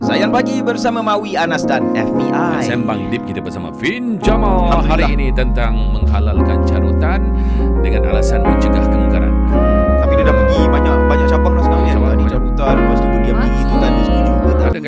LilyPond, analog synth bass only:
\new Staff \with { instrumentName = "Analog synth bass" } { \clef bass \time 6/8 \key bes \minor \tempo 4. = 57 r2. | r2. | ges,,2~ ges,,8 d,8 | ees,4 bes,,4. a,,8 |
bes,,2 des,8 c,8 | des,2~ des,8 f,,8 | ges,,2 bes,,8 d,8 | }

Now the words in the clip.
Zayan Pagi bersama Mawi Anas dan FBI. Sembang Deep kita bersama Fin Jamal hari ini tentang menghalalkan carutan dengan alasan mencegah kemungkaran. Hmm, tapi dia dah pergi banyak banyak cabang dah sekarang ni. kan. Cabang, Tadi carutan, lepas tu berdiam Maki. diri tu tanda setuju ke Ah. tak Ada setuju.